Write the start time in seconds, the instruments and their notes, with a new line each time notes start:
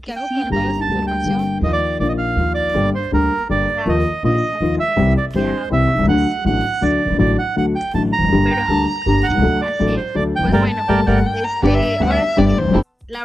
0.16 bandoneon G5
0.49 upright bass G1, upright piano G1 G2 D3 G3 A#3, bandoneon A#5
0.53 upright piano G4
0.81 bandoneon A5
0.87 upright bass D2, upright piano D2 D3 G3 A#3 G4
1.07 bandoneon G5
1.24 upright bass G1, upright piano G1 G2 D3 G3 A#3 G4
1.61 upright bass D#2, upright piano D#2 D#3 F3 A#3, bandoneon D#5
1.65 upright piano F4
1.73 bandoneon D5
1.99 upright bass A#1, upright piano A#1 A#2 D#3 F3 A#3 F4, bandoneon D5
2.09 bandoneon D#5
2.18 bandoneon F5
2.36 upright bass D#2, upright piano D#2 D#3 F3 A#3 F4
2.54 bandoneon D5
2.74 upright piano G1 G2 D3 G3 A#3 G4, upright bass G1
2.95 bandoneon C5
3.12 upright piano D2 D3 G3 A#3 G4, upright bass D2, bandoneon A#4
3.49 upright bass G1, upright piano G1 G2 D3 G3 A#3 G4, bandoneon D5
3.86 upright bass D#2, upright piano D#2 D#3 F3 A#3 F4, bandoneon D#5
4.23 upright bass A#1, upright piano A#1 A#2 D#3 F3 A#3 F4, bandoneon D#5
4.60 upright bass D#2, upright piano D#2 D#3 F3 A#3 F4
4.80 bandoneon E5
4.96 upright piano C2 C3 E3 G3 C4 G4, upright bass C2
5.18 bandoneon D5
5.34 upright bass G1, upright piano G1 G2 E3 G3 C4 G4, bandoneon C5
5.70 upright piano C2 C3 E3 G3 C4 G4, upright bass C2, bandoneon E5
5.93 upright piano B1, upright bass B1
5.99 upright bass C2, upright piano C2
6.03 upright piano C#2, upright bass C#2 D2
6.08 upright piano D2 D3 F#3 A3 F#4, bandoneon F#5
6.45 upright bass A1, upright piano A1 A2 D3 F#3 A3 F#4, bandoneon F#5
6.81 upright piano D2 D3 F#3 A3 F#4, upright bass D2, bandoneon D5
7.05 upright piano F#1, upright bass F#1
7.10 upright piano G1, upright bass G1
7.14 upright bass G#1, upright piano G#1 D3 F#3 F#4
7.19 upright piano A1 A2 A3, upright bass A1, bandoneon D5
7.39 bandoneon F#5
7.56 upright piano D2 D3 F#3 A3 F#4, upright bass D2, bandoneon F#5
7.75 bandoneon G5
7.94 upright piano A1 A2 D3 F#3 A3 F#4, upright bass A1, bandoneon A5
8.13 bandoneon A#5
8.19 upright bass E1 F1, upright piano E2
8.23 upright bass F#1, upright piano F2
8.28 upright piano G1 F#2 G2 D3 G3 A#3
8.32 upright bass G1, upright piano G4
8.51 violin G5
8.68 upright bass D2, upright piano D2 D3 G3 A#3 G4, violin A5
8.88 violin A#5
9.06 upright bass G1, upright piano G1 G2 D3 G3 A#3 G4
9.23 bandoneon F#5
9.29 upright bass B1, upright piano B1
9.34 upright bass C2, upright piano C2
9.38 upright bass C#2, upright piano C#2 D3 F#3 A3
9.42 upright piano D2 D4 A4, upright bass D2
9.61 bandoneon D5
9.79 upright piano A1 A2 F#3 A3 D4 A4, upright bass A1
9.97 bandoneon C5
10.14 upright piano D2 D3 F#3 A3 D4 A4, upright bass D2, bandoneon D5
10.36 upright bass E1, upright piano E2, bandoneon G5
10.44 upright bass F1, upright piano F2 F#2
10.48 upright bass F#1
10.52 upright bass G1, upright piano G3 A3 A#3, bandoneon A#4 D5 G5
10.69 violin A5
10.88 upright bass G1, upright piano G3 A3 A#3, bandoneon A#4 D5 G5
11.07 upright bass G1, upright piano G3 A3 A#3, bandoneon A#4 D5 G5, violin F#5
11.26 violin G5
11.44 violin A#5
11.63 upright bass G1, upright piano G1 G2 D3 G3 B3 G4, string section B3 D4 G4, violin D5
11.74 violin E5
11.99 upright piano D2 D3 G3 B3 G4, upright bass D2, string section B3 D4 G4, violin F#5
12.10 violin E5
12.36 upright piano G1 G2 D3 G3 B3 G4, upright bass G1, string section B3 D4 G4, violin D5
12.48 violin D5
12.59 upright bass E1, upright piano E2, violin C5
12.65 upright bass F1, upright piano F2
12.69 upright bass F#1, upright piano F#2, string section C4 E4
12.74 upright piano G1 G2 E3 A3 C4 G4, upright bass G1, string section A4